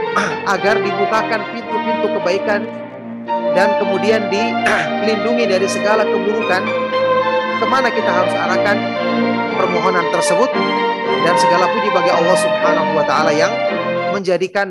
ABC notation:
X:1
M:3/4
L:1/16
Q:1/4=115
K:Bb
V:1 name="Violin section"
b2 a2 g2 f2 e2 f2 | e4 d4 z4 | b2 a2 g2 f2 a2 g2- | g2 f2 e8 |
e'2 d'2 c'2 a2 c'2 b2- | b2 g2 f8 | d'2 c'2 b2 a2 c'2 b2 | c'2 b2 a2 g2 b2 a2 |
b2 a2 g2 f2 e2 f2 |]
V:2 name="Violin section"
B2 A2 G2 F2 E2 F2 | E4 D4 z4 | d8 f4 | e4 d2 c2 B4 |
c12 | d2 e2 d4 c2 B2 | A4 d4 B4 | c8 e4 |
d4 d4 c4 |]
V:3 name="Viola section"
B4 d4 c4 | B8- B2 z2 | [FB] [Dd] [FB] [Dd] [FB] [Dd] [FB] [Dd] [FB] [Dd] [FB] [Dd] | [B,G] [CB] [B,G] [CB] [B,G] [CB] [B,G] [CB] [B,G] [CB] [B,G] [CB] |
[A,F] [CE] [A,F] [CE] [A,F] [CE] [A,F] [CE] [A,F] [CE] [A,F] [CE] | [B,F] [DB] [B,F] [DB] [B,F] [DB] [B,F] [DB] [B,F] [DB] [B,F] [DB] | [CA]2 z6 [B,G]2 z2 | [B,G]2 z6 [CF]2 z2 |
[B,D]2 z2 [B,D]2 z2 [A,F]2 z2 |]
V:4 name="Cello section" clef=bass
G,,4 F,,4 F,,4 | B,,4 A,,2 B,,2 C,2 B,,2 | B,,4 B,,4 B,,4 | B,,4 B,,4 B,,4 |
A,,4 A,,4 A,,4 | B,,4 B,,4 B,,4 | ^F,,4 z4 G,,4 | =E,,4 z4 F,,4 |
G,,4 F,,4 F,,4 |]
V:5 name="Double bass section" clef=bass
G,,,4 F,,,4 F,,,4 | B,,,8- B,,,2 z2 | B,,,4 B,,,4 B,,,4 | B,,,4 B,,,4 B,,,4 |
A,,,4 A,,,4 A,,,4 | B,,,4 B,,,4 B,,,4 | ^F,,,4 z4 G,,,4 | =E,,,4 z4 F,,,4 |
G,,,4 F,,,4 F,,,4 |]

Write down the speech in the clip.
agar dibukakan pintu-pintu kebaikan dan kemudian dilindungi dari segala keburukan. Ke mana kita harus arahkan permohonan tersebut dan segala puji bagi Allah Subhanahu wa taala yang menjadikan